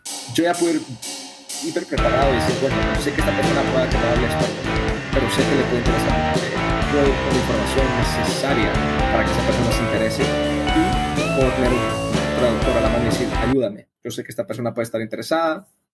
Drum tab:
CC |----------------|x-x-x-x-x-x-x-x-|x-x-x-x-x-x-x-x-|x-x-x-x-x-x-x-x-|
HH |x---x---x---x---|----------------|----------------|----------------|
SD |----------------|----oo------o---|----o-------o---|----o-------o---|
BD |----------------|o-o----oo-o-----|o-o----oo-o-----|o-o----oo-o-----|

CC |x-x-x-x-x-x-----|----------------|----------------|
HH |----------------|o-o-o-o-o-o-o-o-|o-o-o-o-o-o-o-o-|
SD |----oo------oooo|----o-------o---|----o-------o---|
BD |o-o----oo-o-----|o-------o-o---o-|o-------o-o---o-|